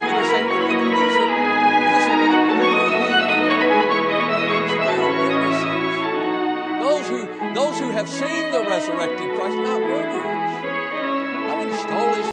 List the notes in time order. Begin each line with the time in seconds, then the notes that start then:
0.09 F#1 A#3 E4 F#4 A#4 F#5
0.20 A#4 A#5
0.29 B4 B5
0.49 A#3 E4 F#4 C#5 C#6
0.60 B4 B5
0.69 D#5 D#6
0.81 C#5 C#6
0.90 A#4 B4 B5
1.20 A#4 A#5
1.30 G#1 B3 D#4 G#4 G#5
1.70 B4
2.10 D#4 A#4 A#5
2.29 F#4 F#5
2.49 F#1 A3 F#4 A4 A5
2.59 B3 B4 C#5 C#6
2.69 A3 A4 D#5 D#6
2.79 B3 B4
2.89 A3 A4 E5 E6
2.99 B3 B4 D#5 D#6
3.09 A3 A4 F#5 F#6
3.19 B3 B4 E5 E6
3.28 A3 D#4 A4 D#5 D#6
3.40 B3 B4
3.49 A3 A4 C#5 C#6
3.59 B3 B4 B5
3.69 E1 G#3 E4 G#4 G#5
3.79 B3 B4 B5
3.89 G#3 G#4 C#5 C#6
3.99 B3 B4
4.09 G#3 G#4 D#5 D#6
4.19 B3 B4 C#5 C#6
4.29 G#3 G#4 E5 E6
4.38 B3 B4 D#5 D#6
4.49 G#3 G#4 C#5 C#6
4.59 B3 B4
4.68 G#3 G#4 B4 B5
4.79 B3 B4 E5 E6
4.89 A1 C#4 F#4 A4 A5
4.99 B4 B5
5.09 C#5 C#6
5.30 E4 D#5 D#6
5.40 C#5 C#6
5.50 E5 E6
5.61 D#5 D#6
5.71 C#4 F#4 C#5 C#6
6.03 A4 A5
6.13 B1 D#4 F#4 F#5
6.56 D#4
6.67 E4
6.77 F#4
6.98 G#4
7.09 F#4
7.19 A4
7.30 G#4
7.40 E2 G#3 E4 G#4 B5
7.71 A3 A4
7.81 B3 C#4 B4 B5
8.11 C#4 C#5
8.21 B3 D#4 D#5
8.52 E4 E5
8.61 F#2 D#4 D#5 B5
8.92 C#4 C#5
9.02 B3 F#4 B4 B5
9.32 A3 A4
9.42 A3 A4 B5
9.82 E2 E3 E4 G#4 B5
10.13 F#3 F#4
10.23 G#3 E4 G#4 B5
10.53 B3 B4
10.62 C#4 G#4 C#5
10.92 D#4 D#5
11.02 C#2 C#4 E4 C#5 E6
11.32 B3 B4
11.42 A3 A4
11.71 G#3 G#4
11.81 G#3 G#4 E6
12.21 F#1 A3 F#4 A4 E6